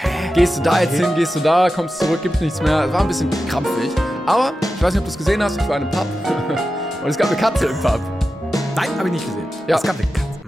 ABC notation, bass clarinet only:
X:1
M:4/4
L:1/16
Q:"Swing 16ths" 1/4=92
K:Ebm
V:1 name="Bass clarinet" clef=bass
E,,3 G,, B,,2 z8 z =G,, | A,,3 F,, E,,2 z8 E,, z | D,,3 F,, A,,2 z8 z F,, | G,,3 E,, D,2 z8 D, z |]